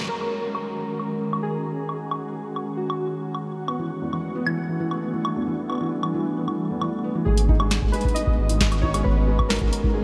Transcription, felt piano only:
3.68 B3
3.79 E3
4.02 E2
4.13 E3
4.35 B3
4.46 E3
4.69 E3
4.80 E3
5.02 B3
5.14 E3
5.36 E2
5.47 E3
5.70 B3
5.81 E3
6.03 E3
6.14 E3
6.37 B3
6.48 E3
6.70 E2
6.82 E3
7.04 B3
7.15 E3
7.26 G#3
7.49 D#4
7.60 G#3
7.82 G#3
7.94 G#3
8.16 D#4
8.27 G#3
8.49 G#2
8.61 G#3
8.83 D#4
8.94 G#3
9.17 G#3
9.28 G#3
9.50 D#4
9.61 G#3
9.84 G#2
9.95 G#3

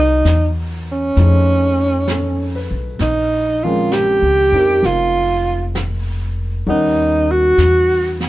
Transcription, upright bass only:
Already playing: C2
0.25 E2
1.17 F2
2.71 B1
3.00 A#1
4.22 C#2
4.52 F2
4.83 F1
6.67 D#2
7.58 E2

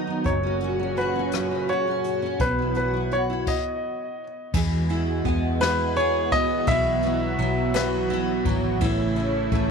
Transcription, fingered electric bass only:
Already playing: D#2
0.26 F#1
2.40 B1
4.54 E2
5.25 E2
6.32 A1
6.67 B1
7.38 B1
8.46 G#1
8.81 A1
9.52 A1

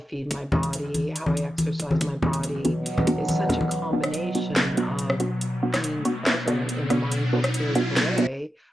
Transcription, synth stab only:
2.22 B3 D4 F#4
2.65 B3 D4 F#4
3.07 B3 D4 F#4
3.50 B3 D4 F#4
3.93 B3 D4 F#4
4.35 B3 D4 F#4
4.78 B3 D4 F#4
5.20 B3 D4 F#4
5.63 B3 D4 F#4
6.05 B3 D4 F#4
6.48 B3 D4 F#4
6.90 B3 D4 F#4
7.33 B3 D4 F#4
7.75 B3 D4 F#4
8.18 B3 D4 F#4

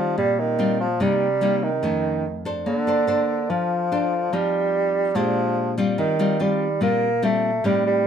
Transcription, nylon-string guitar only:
Already playing: D#3 G3 C4 F4
0.18 A#2
0.59 G3 C4 F4
1.00 C3 G3 A#3 D#4
1.41 G3 A#3 D#4
1.83 F2 D#3 A3 C#4
2.45 D4 A4 C5
2.66 A#3
2.87 D4 A4 C5
3.07 D4 A4 C5
3.50 F3
3.92 D4 A4 C5
4.33 F3 C4 D#4
5.15 A#2 G#3 D4 G4
5.78 G3 C4 F4
5.98 D#3
6.19 G3 C4 F4
6.40 G3 C4 F4
6.81 A#2 G3 C4 F4
7.22 G3 C4 F4
7.64 A2 G3 C4 D#4

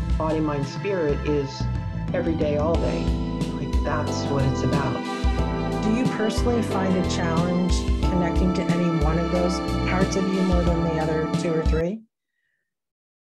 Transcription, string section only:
Already playing: E4 C5 A5
2.08 D4 B4 G5
2.75 B4 B5
6.70 A4 C6
8.02 D5 D6
11.66 E5 E6

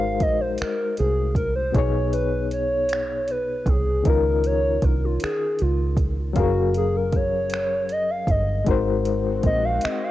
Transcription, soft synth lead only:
Already playing: F5
0.22 D#5
0.41 C5
0.61 A#4
0.99 G#4
1.36 A#4
1.56 C5
1.75 C#5
2.14 B4
2.53 C#5
3.31 B4
3.69 G#4
4.07 A#4
4.46 C#5
4.84 A#4
5.05 F4
5.23 G#4
5.61 F4
6.39 F#4
6.77 G#4
6.96 A#4
7.16 C#5
7.92 D#5
8.10 F5
8.31 D#5
9.46 D#5
9.65 F5
9.84 D#5
10.04 F5

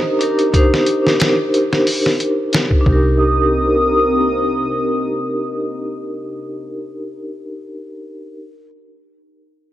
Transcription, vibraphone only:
Already playing: D4 D#4 G4 C5
0.19 D4 D#4 G4
0.23 A#4
0.52 D4 D#4 G4 C5
1.02 D4 D#4
1.07 G4 A#4
2.81 D4 D#4
2.89 G4
2.93 A#4

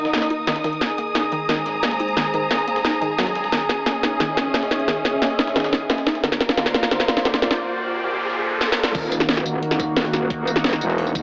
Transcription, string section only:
Already playing: D#4 A#4 D#6
0.81 G#4
1.15 A#5
3.52 C#4
6.24 A#4
6.46 F5
6.60 C6

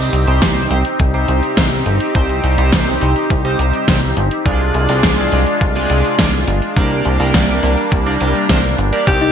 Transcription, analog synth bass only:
0.13 C2
0.27 C2
0.42 C2
0.71 C2
1.00 C2
1.29 C2
1.57 C2
1.86 G1
2.15 C2
2.44 C2
2.58 C2
2.73 C2
3.02 C2
3.30 C2
3.59 C2
3.88 C2
4.17 G1
4.46 C2
4.75 C2
4.89 C2
5.03 C2
5.32 C2
5.61 C2
5.90 C2
6.19 C2
6.48 G1
6.76 C2
7.06 C2
7.20 C2
7.34 C2
7.63 C2
7.92 C2
8.21 C2
8.49 C2
8.79 G1
9.07 C2

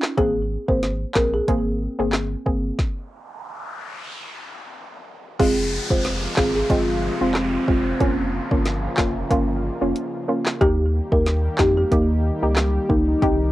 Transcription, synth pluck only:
Already playing: C#4 D#4 F4
0.17 A#3 C4 G#4
0.68 A#3 C4 G#4
1.15 A#3 C4 G#4
1.48 A#3 C4 G#4
1.99 A#3 C4 G#4
2.46 A#3 C4 G#4
5.39 G#3 C4 F4
5.90 G#3 C4 F4
6.37 G#3 C4 F4
6.70 G#3 C4 F4
7.21 G#3 C4 F4
7.67 G#3 C4 F4
8.00 A#3 C#4 F4
8.51 A#3 C#4 F4
8.98 A#3 C#4 F4
9.30 A#3 C#4 F4
9.81 A#3 C#4 F4
10.28 A#3 C#4 F4
10.61 A#3 D#4 G4
11.12 A#3 D#4 G4
11.59 A#3 D#4 G4
11.91 A#3 D#4 G4
12.42 A#3 D#4 G4
12.89 A#3 D#4 G4
13.22 C4 D#4 G4

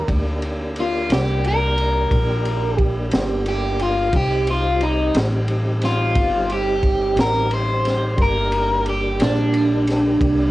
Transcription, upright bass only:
0.08 D2
1.10 C2
2.11 A#1
3.13 G1
4.13 C2
5.15 A1
6.16 G1
7.16 A1
8.18 G1
9.20 A#1
10.21 C2

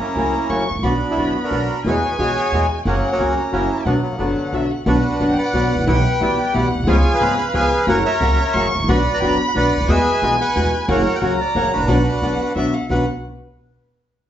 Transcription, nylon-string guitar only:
0.16 C#3 F#3 A#3 C#4 F#4
0.49 C#3 F#3 A#3 C#4 F#4
0.83 B2 F#3 B3 D4 F#4
1.17 B2 F#3 B3 D4 F#4
1.51 B2 F#3 B3 D4 F#4
1.85 B2 E3 G#3 B3 F#4
2.19 B2 E3 G#3 B3 F#4
2.52 B2 E3 G#3 B3 F#4
2.86 C#3 F#3 A#3 C#4 F#4
3.19 C#3 F#3 A#3 C#4 F#4
3.52 C#3 F#3 A#3 C#4 F#4
3.86 B2 F#3 B3 D4 F#4
4.19 B2 F#3 B3 D4 F#4
4.53 B2 F#3 B3 D4 F#4
4.86 B2 F#3 B3 D4 F#4
5.20 B2 F#3 B3 D4 F#4
5.53 B2 F#3 B3 D4 F#4
5.87 B2 E3 G3 B3 E4
6.20 B2 E3 G3 B3 E4
6.54 B2 E3 G3 B3 E4
6.87 C#3 F3 G#3 B3 G#4
7.20 C#3 F3 G#3 B3 G#4
7.53 C#3 F3 G#3 B3 G#4
7.87 C#3 F#3 A#3 C#4 F#4
8.21 C#3 F#3 A#3 C#4 F#4
8.54 C#3 F#3 A#3 C#4 F#4
8.88 B2 F#3 B3 D4 F#4
9.22 B2 F#3 B3 D4 F#4
9.55 B2 F#3 B3 D4 F#4
9.88 B2 E3 G#3 B3 F#4
10.22 B2 E3 G#3 B3 F#4
10.55 B2 E3 G#3 B3 F#4
10.88 C#3 F#3 A#3 C#4 F#4
11.21 C#3 F#3 A#3 C#4 F#4
11.55 C#3 F#3 A#3 C#4 F#4
11.88 B2 F#3 B3 D4 F#4
12.22 B2 F#3 B3 D4 F#4
12.56 B2 F#3 B3 D4 F#4
12.89 B2 F#3 B3 D4 F#4

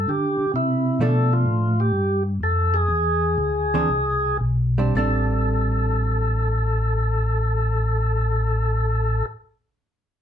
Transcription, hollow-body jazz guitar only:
1.00 F3 A3 D4
3.74 E3 C4 D4 G#4
4.78 G3 C4 D4
4.95 G3 C4 D4

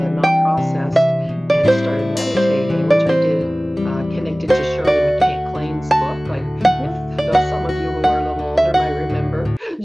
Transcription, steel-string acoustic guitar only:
Already playing: E3 G3 C4 D4
0.57 C3
0.93 C3
1.29 B2
1.63 A2 G3 C4 E4
1.99 A3
2.17 C4
2.35 G3
2.70 E3
3.07 C4
3.41 E2
3.77 G3
4.48 D2 A3 F#4
4.85 F#4
5.20 A3
5.55 D3
5.91 F#4
6.25 A2
6.61 A3
7.32 D2 A3 F#4
7.69 F#4
8.05 A3
8.39 D3
8.75 F#4
9.10 A2
9.45 A2

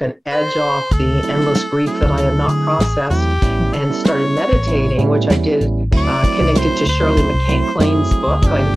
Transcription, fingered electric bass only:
0.91 D2
2.02 D2
2.48 D3
2.79 A1
3.10 E2
3.42 A1
4.53 A1
4.98 A2
5.30 E2
5.61 A1
5.92 D2
6.24 muted fingered electric bass stroke
6.41 C2
6.86 D2
7.34 C2
7.79 F#2
8.27 D2
8.43 G1

